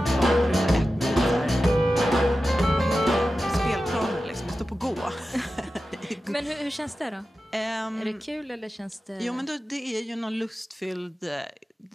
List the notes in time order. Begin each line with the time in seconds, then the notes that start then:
Already playing: D4
0.05 C2 D3 F#3 C4 E4, closed hi-hat
0.21 D2, snare, closed hi-hat
0.52 F#2 D3 F#3 A3 C4 D4 E4 F#4, closed hi-hat
0.68 A2, kick, closed hi-hat
1.01 C3 D3 F#3 C4 E4, closed hi-hat
1.15 B2 A3 C4 D4 E4 F#4, kick, snare, closed hi-hat
1.48 B1 D3 F#3 C4 E4, closed hi-hat
1.63 A1 C#4 G4 B4, kick, closed hi-hat
1.96 A2 G3 B3 C#4, snare, closed hi-hat
2.11 C#2, snare, closed hi-hat
2.43 D2 A2 G3 B3 C#4, closed hi-hat
2.48 C5
2.58 E2 C#4 G4 C#5, kick, closed hi-hat
2.63 A4
2.80 C5
2.90 E2 A2 G3 A3 B3 C#4 E4 G4, closed hi-hat
2.95 A4
3.06 D2, snare, closed hi-hat
3.11 G4
3.27 F4
3.38 F#1 A2 G3 B3 C#4, closed hi-hat
3.42 G4
3.54 G1 B3 F4 A4, kick, closed hi-hat
3.59 G4
3.86 F1 G3 B3 F4 A4, snare, closed hi-hat
4.01 G1, snare, closed hi-hat
4.33 B1 G3 B3 F4 A4, closed hi-hat
4.48 D2, kick, closed hi-hat
4.80 F2 G3 B3 F4 A4, closed hi-hat
4.96 E2 A3 B3 D4 F4 G4, snare, closed hi-hat
5.28 B1 G3 B3 F4 A4, closed hi-hat
5.43 D2 A3 C4 D4 E4 F#4, kick, closed hi-hat
5.76 D3 F#3 C4 E4, snare, closed hi-hat
5.91 F#2, snare, closed hi-hat
6.24 G2 D3 F#3 C4 E4, closed hi-hat
6.28 C5
6.39 A2 C4 E4 F#4, kick, closed hi-hat
6.43 A4
6.59 C5
6.71 A2 D3 F#3 C4 E4 A4, closed hi-hat
6.86 G2, snare, closed hi-hat
6.91 F4
7.06 F4
7.18 F#2 D3 F#3 C4 E4, closed hi-hat
7.23 F4
7.34 A1 B3 C#4 G4, kick, closed hi-hat
7.38 A4
7.66 G1 A2 G3 B3 C#4, snare, closed hi-hat
7.82 A1, snare, closed hi-hat
8.13 C#2 A2 G3 B3 C#4, closed hi-hat
8.28 E2 A3 B3 C#4 E4 G4, kick, closed hi-hat
8.61 G2 A2 G3 B3 C#4, closed hi-hat
8.77 F#2, kick, snare
8.93 snare
9.09 C#2 A2 G3 B3 C#4, snare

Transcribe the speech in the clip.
tillbaka på ruta ett, men lite så här, eh, vad heter det, spelplanen liksom. Jag står på gå. Men hur, hur känns det då? Ehm, Är det kul eller känns det... Jo, men då, det är ju någon lustfylld, eh,